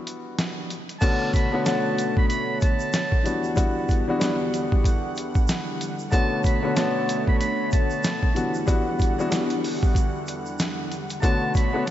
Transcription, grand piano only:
0.00 0.71 E3 medium
0.00 0.71 G3 medium
0.00 0.71 B3 medium
0.00 0.72 D4 medium
0.00 0.72 F#4 loud
1.01 1.48 D3 loud
1.01 1.48 A3 medium
1.01 1.48 B3 medium
1.01 1.49 C#4 medium
1.01 1.49 F#4 loud
1.52 1.64 D3 loud
1.52 1.64 A3 medium
1.52 1.65 B3 medium
1.52 1.66 C#4 medium
1.52 1.66 F#4 loud
1.65 3.15 D3 medium
1.65 3.15 A3 medium
1.65 3.15 B3 medium
1.65 3.16 C#4 medium
1.65 3.16 F#4 loud
3.24 3.53 E3 medium
3.24 3.54 G3 medium
3.24 3.55 B3 medium
3.24 3.55 D4 medium
3.24 3.56 F#4 medium
3.55 4.02 E3 medium
3.55 4.03 G3 medium
3.55 4.03 B3 medium
3.55 4.03 D4 medium
3.55 4.04 F#4 loud
4.07 4.16 E3 loud
4.07 4.17 G3 medium
4.07 4.18 B3 medium
4.07 4.18 D4 medium
4.07 4.19 F#4 loud
4.18 5.81 E3 medium
4.18 5.82 G3 medium
4.18 5.82 B3 medium
4.18 5.82 D4 medium
4.18 5.83 F#4 medium
6.12 6.58 D3 loud
6.12 6.59 A3 medium
6.12 6.59 B3 medium
6.12 6.59 C#4 medium
6.12 6.60 F#4 loud
6.63 6.74 D3 loud
6.63 6.75 A3 medium
6.63 6.76 B3 medium
6.63 6.76 C#4 medium
6.63 6.77 F#4 loud
6.76 8.25 D3 medium
6.76 8.26 A3 medium
6.76 8.26 B3 loud
6.76 8.26 C#4 medium
6.76 8.27 F#4 loud
8.34 8.64 E3 medium
8.34 8.65 G3 medium
8.34 8.65 B3 medium
8.34 8.66 D4 medium
8.34 8.66 F#4 medium
8.66 9.13 E3 medium
8.66 9.14 G3 medium
8.66 9.14 B3 medium
8.66 9.14 D4 medium
8.66 9.14 F#4 loud
9.18 9.27 E3 loud
9.18 9.28 G3 medium
9.18 9.29 B3 medium
9.18 9.29 D4 medium
9.18 9.30 F#4 loud
9.29 10.92 E3 medium
9.29 10.92 G3 medium
9.29 10.93 B3 medium
9.29 10.93 D4 medium
9.29 10.93 F#4 loud
11.22 11.69 D3 loud
11.22 11.69 A3 medium
11.22 11.70 B3 medium
11.22 11.70 C#4 medium
11.22 11.70 F#4 loud
11.73 11.85 D3 loud
11.73 11.86 A3 medium
11.73 11.86 B3 medium
11.73 11.87 C#4 medium
11.73 11.88 F#4 loud
11.87 11.91 D3 medium
11.87 11.91 A3 medium

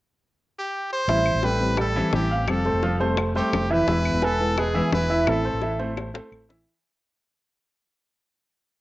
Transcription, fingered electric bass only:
1.08 1.33 A1 medium
1.34 2.01 A1 medium
2.12 2.46 A1 medium
2.47 2.72 F1 medium
2.73 3.40 F1 medium
3.53 3.86 F1 medium
3.87 4.12 E1 medium
4.13 4.80 E1 medium
4.92 5.25 E1 medium
5.27 5.52 A1 medium
5.53 6.19 A1 medium
6.31 6.64 A1 medium

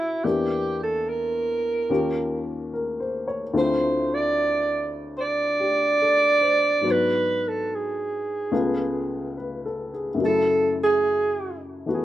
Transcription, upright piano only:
0.00 0.24 A2 soft
0.00 0.23 E3 soft
0.00 0.24 F#3 soft
0.00 0.24 A3 soft
0.00 0.25 B3 soft
0.00 0.25 C#4 soft
0.00 0.25 F#4 soft
0.00 0.25 G#4 soft
0.24 1.90 E2 soft
0.24 1.90 E3 soft
0.24 1.90 A#3 soft
0.24 1.90 D4 soft
0.24 1.89 G4 soft
1.90 3.55 D#2 soft
1.90 3.55 D#3 soft
1.90 3.55 C#4 soft
1.90 3.53 F4 soft
1.90 3.55 G4 soft
2.73 3.26 A#4 soft
3.00 3.43 C5 soft
3.28 3.70 C#5 soft
3.54 6.84 D2 soft
3.54 6.84 D3 soft
3.54 6.85 C4 soft
3.54 6.85 E4 soft
3.54 6.85 F4 soft
5.60 6.18 G4 soft
6.02 6.68 A4 soft
6.41 7.01 C5 soft
6.81 8.50 G#2 soft
6.81 8.51 F#3 soft
6.81 8.51 B3 soft
6.81 8.52 D4 soft
6.87 8.53 F#4 soft
8.52 10.20 C#2 soft
8.52 10.16 C#3 soft
8.52 10.20 A3 soft
8.52 10.20 B3 soft
8.52 10.20 F4 soft
9.37 9.91 B4 soft
9.66 10.09 A4 soft
9.94 10.37 G#4 soft
10.15 12.04 F#2 soft
10.15 12.04 C#3 soft
10.20 12.04 F#3 soft
10.20 11.85 A3 soft
10.26 12.04 E4 soft
11.86 12.04 E3 soft
11.86 12.04 A3 soft
11.86 12.04 B3 soft
11.86 12.04 F#4 soft

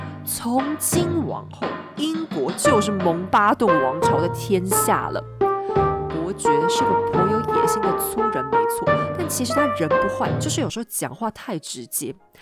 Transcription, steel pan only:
0.00 1.93 G5 loud
2.65 3.72 D5 loud
3.68 4.04 C5 medium
4.02 4.68 A#4 medium
4.71 5.43 A4 medium
5.41 5.70 G4 medium
5.69 5.76 A4 medium
5.76 6.47 G4 medium
6.45 6.52 A#4 medium
6.53 6.60 A#4 medium
6.61 6.67 A#4 medium
6.68 6.74 A#4 medium
6.76 6.82 A#4 medium
6.83 6.90 A#4 medium
6.91 6.98 A#4 medium
6.99 7.06 A#4 medium
7.14 7.47 A4 medium
7.48 7.56 A4 medium
7.56 7.63 A#4 medium
7.63 7.84 A4 medium
7.84 8.19 G4 medium
8.18 8.54 A4 medium
8.53 8.88 A#4 medium
8.87 9.51 D5 medium
9.50 9.57 E5 medium
9.58 9.93 D5 medium
9.91 10.70 C5 medium

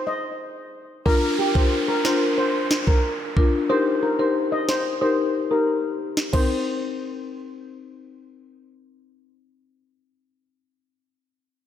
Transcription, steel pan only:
0.07 0.19 D#5 medium
1.06 1.18 A#4 loud
1.39 1.51 G4 medium
1.55 1.67 C5 medium
1.88 2.00 A#4 medium
2.05 2.17 C5 medium
2.38 2.50 C5 medium
2.87 2.99 A#4 medium
3.70 3.81 C5 medium
4.03 4.14 A#4 medium
4.19 4.31 C5 medium
4.52 4.64 D#5 medium
4.69 4.80 C5 medium
5.02 5.13 C5 medium
5.51 5.63 A#4 medium
6.33 8.27 C5 medium

